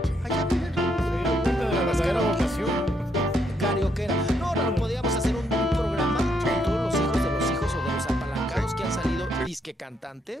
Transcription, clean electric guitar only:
X:1
M:4/4
L:1/16
Q:"Swing" 1/4=127
K:F
V:1 name="Clean electric guitar"
z2 [F,CEA] z3 [F,CEA] z3 [F,CEA] z3 [F,CEA] z | z2 [F,CDA] z3 [F,CDA] z3 [F,B,DG] z3 [F,B,DG] z | z2 [A,CEA] z3 [A,CEA] z3 [A,CEA] z3 [A,CEA] z | z2 [F,CDA] z3 [F,CDA] z3 [F,B,DG] z3 [E,B,CG] z |
z2 [A,CEA] z3 [A,CEA] z3 [A,CEA] z3 [A,CEA] z |]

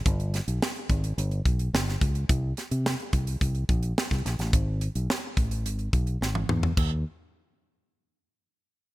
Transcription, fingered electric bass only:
X:1
M:4/4
L:1/16
Q:1/4=107
K:Ablyd
V:1 name="Fingered electric bass" clef=bass
G,,,3 =B,,, z2 A,,,2 G,,,2 B,,,2 G,,,2 _D,,2 | C,,2 z C,2 z C,,2 C,,2 B,,,2 z C,, B,,, =A,,, | A,,,3 _C,, z2 =A,,,2 _A,,,2 C,,2 A,,,2 _F,,2 | E,,2 z12 z2 |]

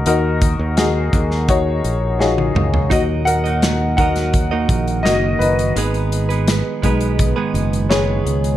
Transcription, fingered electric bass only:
X:1
M:4/4
L:1/16
Q:1/4=84
K:Ebm
V:1 name="Fingered electric bass" clef=bass
E,,3 E,,3 E,,4 B,,,4 D,,2 | E,,8- E,,2 B,,,2 G,,,2 G,,,2 | A,,,4- A,,, z C,,3 z G,,,4 D,,2 |]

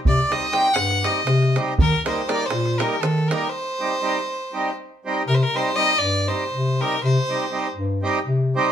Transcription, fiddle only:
X:1
M:7/8
L:1/16
Q:1/4=120
K:Cm
V:1 name="Fiddle"
d2 e2 g2 ^f2 e4 z2 | B2 c2 d2 c2 B2 =A2 B2 | c8- c2 z4 | B/2 c/2 B c2 e2 d2 c4 B2 |
c6 z8 |]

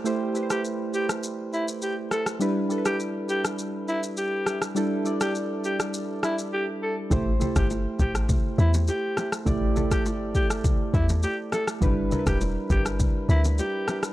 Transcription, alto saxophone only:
X:1
M:4/4
L:1/16
Q:1/4=102
K:Am
V:1 name="Alto saxophone"
z3 G z2 G z3 E z G z A z | z3 G z2 G z3 E z G3 z | z3 G z2 G z3 E z G z A z | z3 G z2 G z3 E z G3 z |
z3 G z2 G z3 E z G z A z | z3 G z2 G z3 E z G3 z |]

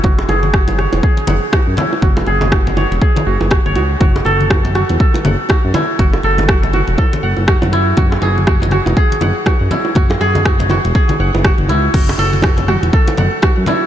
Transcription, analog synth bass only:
X:1
M:4/4
L:1/16
Q:"Swing 16ths" 1/4=121
K:Emix
V:1 name="Analog synth bass" clef=bass
F,,,2 F,,,4- F,,, E,,, z2 F,,, z2 F,, z2 | F,,,2 F,,,4- F,,, E,,, z2 F,,, F,,,2 F,,, C,,2 | F,,,2 F,,,4- F,,, E,,, z2 F,,, z2 F,, z2 | F,,,2 F,,,4- F,,, E,,, z2 F,,, F,,,2 F,,,3 |
F,,,2 F,,,4- F,,, E,,, z2 F,,, z2 F,, z2 | F,,,2 F,,,4- F,,, E,,, z2 F,,, F,,,2 F,,, C,,2 | F,,,2 F,,,4- F,,, E,,, z2 F,,, z2 F,, z2 |]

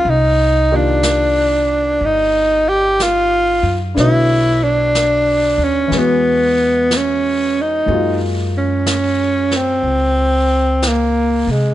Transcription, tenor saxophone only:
X:1
M:4/4
L:1/8
Q:"Swing" 1/4=61
K:Cm
V:1 name="Tenor saxophone"
E D3 E G F z | _F D2 _D =B,2 D E | z _D2 C3 B, A, |]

